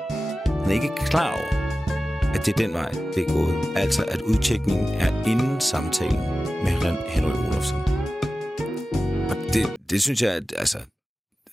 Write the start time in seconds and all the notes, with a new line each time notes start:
Already playing: E3 A3 C#4 G4 E5
0.10 A3 C#4 D#4 G4 D#5, open hi-hat, high conga
0.21 E4 E5
0.29 F#4 F#5, muted clean electric guitar stroke, closed hi-hat
0.38 G4 G5
0.45 D2 E3 D4 E4 F#4 A4 D5 A5, muted clean electric guitar stroke, kick, closed hi-hat, muted conga
0.65 F#3 C#4 F#4, closed hi-hat
0.81 muted clean electric guitar stroke, closed hi-hat, muted conga
1.00 C#2, muted clean electric guitar stroke, closed hi-hat
1.16 C#5, cross-stick, closed hi-hat, high conga
1.35 muted clean electric guitar stroke, muted fingered electric bass stroke, closed hi-hat
1.51 C#2 F#3 C#4 E4, kick, closed hi-hat
1.70 muted clean electric guitar stroke, closed hi-hat
1.87 D2 C#5, closed hi-hat, low conga
2.05 muted clean electric guitar stroke
2.21 D2 F#3 C#4 E4, kick, cross-stick, closed hi-hat, muted conga
2.40 muted clean electric guitar stroke, closed hi-hat
2.56 B4, muted clean electric guitar stroke, cross-stick, closed hi-hat, high conga
2.76 muted clean electric guitar stroke
2.91 F#3 C#4 E4 A#4, closed hi-hat, high conga
3.11 muted clean electric guitar stroke, closed hi-hat
3.26 D#2 D#3 A#3 C#4 F#4 A#4 A#5, muted clean electric guitar stroke, closed hi-hat, muted conga
3.46 A#3 C#4 G#4
3.63 muted clean electric guitar stroke, closed hi-hat, muted conga
3.82 C#2, muted clean electric guitar stroke, closed hi-hat
3.98 cross-stick, closed hi-hat, high conga
4.16 muted clean electric guitar stroke, muted fingered electric bass stroke
4.33 C#2 A#3 C#4 F#4, kick, closed hi-hat
4.51 muted clean electric guitar stroke, closed hi-hat
4.67 G#1 D#3 G#3 C4 F#4 D#5 D#6, closed hi-hat
4.87 muted clean electric guitar stroke, closed hi-hat
5.03 G#1 G#3 C4 D#4 F#4, kick, cross-stick, closed hi-hat, muted conga, low conga
5.23 F#4, muted clean electric guitar stroke, closed hi-hat
5.38 muted clean electric guitar stroke, cross-stick, closed hi-hat, high conga
5.48 C#4 C#5
5.58 D#4 D#5, muted clean electric guitar stroke
5.68 E4 E5
5.74 G#3 C4 F#4 F#5, closed hi-hat, high conga
5.86 G#4 G#5
5.93 A#4 A#5, muted clean electric guitar stroke, closed hi-hat
6.03 C5 C6
6.09 C#2 E3 B3 C#5 D#5 C#6, muted clean electric guitar stroke, kick, closed hi-hat, muted conga
6.13 F#4
6.29 B3 E4 G#4
6.45 G#4, muted clean electric guitar stroke, closed hi-hat, muted conga
6.64 B1, muted clean electric guitar stroke, closed hi-hat
6.80 E4, cross-stick, closed hi-hat, high conga
6.99 muted clean electric guitar stroke, muted fingered electric bass stroke
7.15 B1 B3 E4 F#4, kick, closed hi-hat
7.34 muted clean electric guitar stroke, closed hi-hat
7.50 C#2, muted clean electric guitar stroke, closed hi-hat, low conga
7.70 muted clean electric guitar stroke, closed hi-hat
7.86 C#2 B3 E4 F#4 G#4, kick, cross-stick, closed hi-hat, muted conga
8.05 muted clean electric guitar stroke, closed hi-hat
8.22 muted clean electric guitar stroke, cross-stick, closed hi-hat, high conga
8.41 muted clean electric guitar stroke, closed hi-hat
8.58 B3 E4 F#4 A#4, closed hi-hat, high conga
8.77 muted clean electric guitar stroke, closed hi-hat
8.91 F#1 E3 A#3 C#4 F#4 F#5, muted clean electric guitar stroke, closed hi-hat, muted conga
9.13 A#3 E4 G#4
9.29 muted clean electric guitar stroke, closed hi-hat, muted conga
9.48 E1, muted clean electric guitar stroke, closed hi-hat
9.64 cross-stick, closed hi-hat, high conga